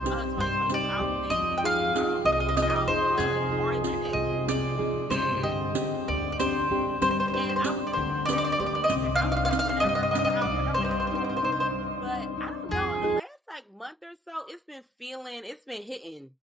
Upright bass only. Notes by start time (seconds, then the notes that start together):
0.38 G2
1.00 D#2
1.30 F2
2.25 C2
2.87 F2
3.18 F2
4.14 C2
4.79 F2
5.11 G2
6.08 D2
6.71 G2
7.02 G2
7.97 D2
8.59 D2
8.90 C2
9.83 G2
10.45 C2
12.72 F2